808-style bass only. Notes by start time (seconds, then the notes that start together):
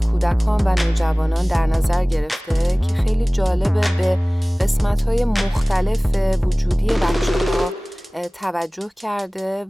Already playing: A1
0.31 A1
0.59 A1
1.55 F1
1.74 F1
1.84 F1
2.12 E1
2.50 F1
2.80 F2
2.99 F1
3.46 C2
3.56 F1
3.65 F2
4.61 D1
4.80 D1
4.90 D1
5.56 D1
6.04 D1
6.43 D1
6.71 D1